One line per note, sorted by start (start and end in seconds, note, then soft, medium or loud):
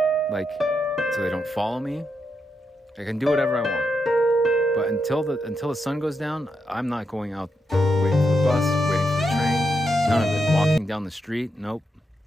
0.00 0.69 C5 medium
0.00 0.66 D#5 medium
0.60 2.45 D5 medium
0.98 2.96 C5 medium
3.26 5.11 D5 loud
3.64 4.44 C5 medium
4.06 6.18 A#4 medium
4.45 6.83 C5 medium
7.71 10.13 G2 medium
7.71 8.13 A#4 medium
8.12 10.13 D3 soft
8.12 8.52 C5 medium
8.50 10.53 D4 soft
8.50 9.30 D5 medium
9.29 10.78 A#3 soft
9.29 9.88 G5 medium
9.86 10.07 F5 medium
10.06 10.78 G#2 medium
10.06 10.78 D#5 medium
10.47 10.78 D#3 soft